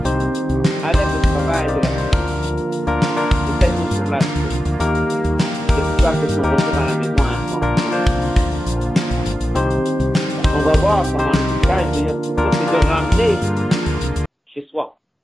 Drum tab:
HH |xxxx-xxxxxxx-xxx|xxxx-xxxxxxx-xxx|xxxx-xxxxxxx-xxx|xxxx-xxxxxxx-xxx|
SD |----o-------o---|----o-------o---|----o-------o---|----o-------o---|
BD |------o-o-----o-|------o-o-------|------o-o-------|o-----o-o-------|

HH |xxxx-xxxxxxx-xxx|xxxx-xxxxxxx-xxx|
SD |----o-------o---|----o-------o---|
BD |------o-o-----o-|------o-o-------|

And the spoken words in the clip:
avec le travail de la communauté. C'est cette notion-là C'est pour ça que son retour à la maison a un sens très important. On va voir comment le message de Yom Kippur, c'est de ramener chez soi,